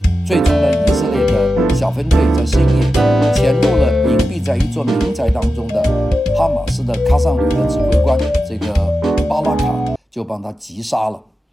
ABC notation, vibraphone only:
X:1
M:3/4
L:1/8
Q:"Swing" 1/4=145
K:G
V:1 name="Vibraphone"
z2 d2 _B =B- | B2 z4 | z2 d2 B c- | c2 z4 |
[K:Cm] B3 e d c | d z2 =B3 | e d c d z2 | d3 ^g ^f =e |]